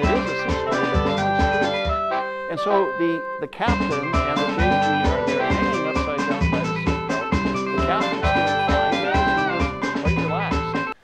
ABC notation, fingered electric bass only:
X:1
M:4/4
L:1/8
Q:1/4=132
K:C
V:1 name="Fingered electric bass" clef=bass
C,, z3 G,,, G,,,3 | z8 | C,, C,3 G,,,4 | C,, C,3 A,,,4 |
C,, C,3 G,,,4 | C,, C,3 A,,,4 |]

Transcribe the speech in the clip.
it is a sea story, but this one's true. And so the, the captain and the JG are there hanging upside down by the seatbelt. The captain's doing fine because he was quite relaxed.